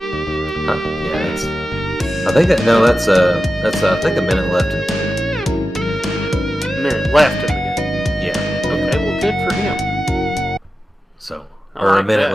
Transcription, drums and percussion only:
2.00 kick loud
2.00 closed hi-hat medium
2.00 crash medium
2.29 closed hi-hat medium
2.44 kick medium
2.58 snare loud
2.58 closed hi-hat medium
2.87 kick medium
2.87 closed hi-hat medium
3.15 closed hi-hat medium
3.44 kick medium
3.44 closed hi-hat medium
3.73 snare loud
3.73 closed hi-hat medium
4.02 closed hi-hat medium
4.31 kick loud
4.31 closed hi-hat medium
4.60 kick medium
4.60 closed hi-hat medium
4.89 snare loud
4.89 closed hi-hat medium
5.17 closed hi-hat medium
5.46 kick medium
5.46 closed hi-hat medium
5.75 closed hi-hat medium
6.04 snare loud
6.04 closed hi-hat medium
6.33 kick loud
6.33 closed hi-hat medium
6.62 closed hi-hat medium
6.90 closed hi-hat medium
7.05 kick medium
7.19 snare loud
7.19 closed hi-hat medium
7.48 kick medium
7.48 closed hi-hat medium
7.77 closed hi-hat medium
8.06 kick medium
8.06 closed hi-hat medium
8.34 snare loud
8.34 closed hi-hat medium
8.64 closed hi-hat medium
8.92 kick loud
8.92 closed hi-hat loud
9.21 closed hi-hat medium
9.50 snare loud
9.50 closed hi-hat medium
9.79 closed hi-hat medium
10.08 kick medium
10.08 closed hi-hat medium
10.37 closed hi-hat medium

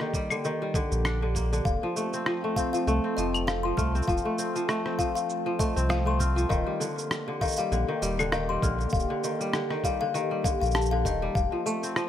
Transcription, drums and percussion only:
0.00 cross-stick soft
0.14 kick medium
0.14 cabasa medium
0.30 cabasa soft
0.30 claves medium
0.44 cabasa soft
0.74 kick medium
0.74 cabasa medium
0.92 cabasa soft
1.05 cross-stick loud
1.05 cabasa soft
1.05 claves medium
1.35 kick medium
1.35 cabasa medium
1.53 cabasa soft
1.65 kick loud
1.65 cabasa soft
1.97 cabasa medium
2.13 cabasa soft
2.26 cross-stick medium
2.56 kick medium
2.56 cabasa medium
2.74 cabasa soft
2.88 cabasa soft
3.18 cabasa medium
3.34 cabasa soft
3.34 claves medium
3.48 cross-stick loud
3.48 cabasa soft
3.78 kick loud
3.78 cabasa medium
3.95 cabasa soft
4.02 cabasa soft
4.08 kick loud
4.08 cabasa soft
4.17 cabasa soft
4.39 cabasa medium
4.56 cabasa soft
4.69 cross-stick medium
4.69 cabasa soft
4.86 cross-stick soft
4.99 kick medium
4.99 cabasa medium
5.16 cabasa soft
5.30 cabasa soft
5.59 kick loud
5.59 cabasa medium
5.77 cabasa soft
5.90 cross-stick loud
5.90 cabasa soft
6.20 kick medium
6.20 cabasa medium
6.38 cabasa soft
6.50 kick loud
6.50 cabasa soft
6.81 cabasa medium
6.98 cabasa soft
7.11 cross-stick loud
7.11 cabasa soft
7.41 kick medium
7.41 cabasa soft
7.45 cabasa soft
7.48 cabasa soft
7.50 cabasa medium
7.52 cabasa medium
7.56 cabasa medium
7.59 cabasa soft
7.72 cabasa soft
8.03 cabasa medium
8.19 cabasa soft
8.19 claves medium
8.32 cross-stick loud
8.32 cabasa soft
8.62 kick loud
8.62 cabasa medium
8.80 cabasa soft
8.89 kick loud
8.89 cabasa soft
8.94 cabasa soft
8.99 cabasa soft
9.24 cabasa medium
9.41 cabasa soft
9.53 cross-stick medium
9.53 cabasa soft
9.71 cross-stick soft
9.84 kick medium
9.84 cabasa medium
10.15 cabasa soft
10.44 kick loud
10.44 cabasa medium
10.62 cabasa soft
10.65 cabasa soft
10.71 cross-stick loud
10.71 cabasa soft
10.75 cabasa soft
10.81 cabasa soft
10.86 cabasa soft
11.05 kick medium
11.05 cabasa medium
11.35 kick loud
11.35 cabasa soft
11.67 cabasa medium
11.83 cabasa soft
11.96 cross-stick medium
11.96 cabasa soft

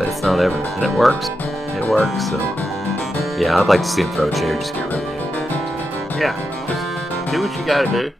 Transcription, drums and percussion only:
0.06 pandeiro medium
0.23 pandeiro medium
0.38 pandeiro soft
0.50 pandeiro soft
0.64 pandeiro medium
0.81 pandeiro medium
0.96 pandeiro soft
1.10 pandeiro medium
1.23 pandeiro medium
1.39 pandeiro medium
1.55 pandeiro soft
1.68 pandeiro soft
1.82 pandeiro medium
1.98 pandeiro medium
2.14 pandeiro soft
2.27 pandeiro medium
2.40 pandeiro medium
2.57 pandeiro medium
2.72 pandeiro soft
2.85 pandeiro medium
2.98 pandeiro medium
3.14 pandeiro medium
3.30 pandeiro soft
3.43 pandeiro medium
3.57 pandeiro medium
3.73 pandeiro medium
3.89 pandeiro soft
4.01 pandeiro soft
4.15 pandeiro medium
4.32 pandeiro medium
4.48 pandeiro soft
4.60 pandeiro medium
4.75 pandeiro medium
4.90 pandeiro medium
5.07 pandeiro soft
5.19 pandeiro soft
5.34 pandeiro medium
5.50 pandeiro medium
5.66 pandeiro soft
5.79 pandeiro medium
5.93 pandeiro medium
6.10 pandeiro medium
6.26 pandeiro soft
6.38 pandeiro medium
6.52 pandeiro medium
6.68 pandeiro medium
6.83 pandeiro soft
6.97 pandeiro medium
7.10 pandeiro medium
7.26 pandeiro medium
7.42 pandeiro soft
7.55 pandeiro medium
7.69 pandeiro medium
7.85 pandeiro medium

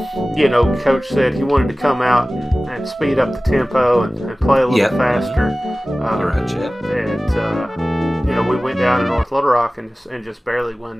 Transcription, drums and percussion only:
0.15 snare soft
0.38 snare soft
0.63 kick loud
0.75 snare soft
0.87 snare soft
1.11 snare soft
1.34 snare soft
1.57 kick medium
1.69 snare soft
1.80 snare soft
2.04 snare soft
2.16 snare soft
2.28 snare soft
2.40 snare soft
2.51 kick loud
2.63 snare soft
2.75 snare soft
3.00 snare soft
3.21 snare soft
3.46 kick medium
3.58 snare soft
3.69 snare soft
3.93 snare soft
4.17 snare soft
4.41 kick medium
4.54 snare soft
4.65 snare soft
4.89 snare soft
5.12 snare soft
5.37 kick medium
5.48 snare soft
5.61 snare soft
5.73 snare soft
5.86 snare soft
6.11 snare soft
6.33 kick medium
6.59 snare soft
6.82 snare soft
7.06 snare soft
7.17 snare soft
7.28 kick medium
7.52 snare soft
7.77 snare soft
8.00 snare soft
8.13 snare soft
8.24 kick medium
8.48 snare soft
8.71 snare soft
8.94 snare soft
9.06 snare soft
9.18 kick medium

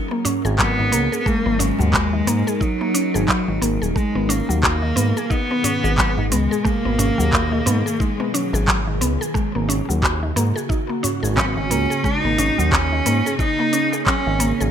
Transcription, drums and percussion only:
0.11 darbuka ka medium
0.25 open hi-hat medium
0.25 darbuka dum medium
0.25 shaker medium
0.45 darbuka ka soft
0.45 shaker soft
0.59 kick loud
0.59 clap loud
0.59 shaker soft
0.80 darbuka dum medium
0.93 open hi-hat loud
0.93 shaker medium
1.13 shaker soft
1.26 kick loud
1.26 shaker soft
1.60 open hi-hat medium
1.60 darbuka ka medium
1.60 darbuka dum medium
1.60 shaker medium
1.79 darbuka tek medium
1.79 darbuka dum medium
1.79 shaker soft
1.94 kick loud
1.94 clap loud
1.94 shaker soft
2.27 open hi-hat loud
2.27 darbuka dum medium
2.27 shaker medium
2.47 darbuka ka medium
2.47 shaker soft
2.61 kick loud
2.61 shaker soft
2.81 darbuka tek medium
2.95 open hi-hat medium
2.95 shaker medium
3.15 darbuka tek medium
3.15 shaker soft
3.28 kick loud
3.28 clap loud
3.28 shaker soft
3.62 open hi-hat loud
3.62 darbuka tek soft
3.62 shaker medium
3.83 shaker soft
3.96 kick loud
3.96 shaker soft
4.30 open hi-hat loud
4.30 darbuka ka medium
4.30 shaker medium
4.50 shaker soft
4.63 kick loud
4.63 clap loud
4.63 shaker soft
4.97 open hi-hat medium
4.97 shaker medium
5.17 darbuka ka soft
5.17 shaker soft
5.31 kick loud
5.31 shaker soft
5.51 darbuka ka medium
5.64 open hi-hat medium
5.64 darbuka dum medium
5.64 shaker medium
5.84 darbuka ka medium
5.84 shaker soft
5.98 kick loud
5.98 clap loud
5.98 shaker soft
6.18 darbuka dum loud
6.32 open hi-hat loud
6.32 shaker medium
6.53 shaker soft
6.65 kick loud
6.65 shaker soft
6.99 open hi-hat medium
6.99 darbuka ka medium
6.99 darbuka dum medium
6.99 shaker medium
7.20 shaker soft
7.33 kick loud
7.33 clap loud
7.33 shaker soft
7.67 open hi-hat medium
7.67 darbuka dum loud
7.67 shaker medium
7.86 darbuka ka medium
7.86 shaker soft
8.00 kick loud
8.00 shaker soft
8.20 darbuka tek medium
8.35 open hi-hat medium
8.35 shaker medium
8.53 darbuka tek medium
8.53 shaker soft
8.68 kick loud
8.68 clap loud
8.68 shaker soft
9.02 open hi-hat loud
9.02 shaker medium
9.22 shaker soft
9.35 kick loud
9.35 shaker soft
9.69 open hi-hat medium
9.69 darbuka ka medium
9.69 shaker medium
9.90 shaker soft
10.02 kick loud
10.02 clap loud
10.02 shaker soft
10.37 open hi-hat medium
10.37 shaker medium
10.56 darbuka ka soft
10.56 shaker soft
10.70 kick loud
10.70 shaker soft
10.90 darbuka ka medium
11.04 open hi-hat medium
11.04 darbuka dum medium
11.04 shaker medium
11.24 darbuka ka soft
11.24 shaker soft
11.37 kick loud
11.37 clap loud
11.37 shaker soft
11.57 darbuka dum loud
11.71 open hi-hat medium
11.71 shaker medium
11.92 shaker soft
12.04 kick loud
12.04 shaker soft
12.38 open hi-hat medium
12.38 darbuka ka medium
12.38 darbuka dum medium
12.38 shaker medium
12.59 shaker medium
12.72 kick loud
12.72 clap loud
12.72 shaker soft
13.05 open hi-hat medium
13.05 darbuka dum medium
13.05 shaker medium
13.25 darbuka ka soft
13.25 shaker soft
13.39 kick loud
13.39 shaker soft
13.59 darbuka tek medium
13.73 open hi-hat medium
13.73 shaker medium
13.93 darbuka tek medium
13.93 shaker soft
14.07 kick loud
14.07 clap medium
14.07 shaker soft
14.40 open hi-hat medium
14.40 shaker medium
14.61 shaker soft

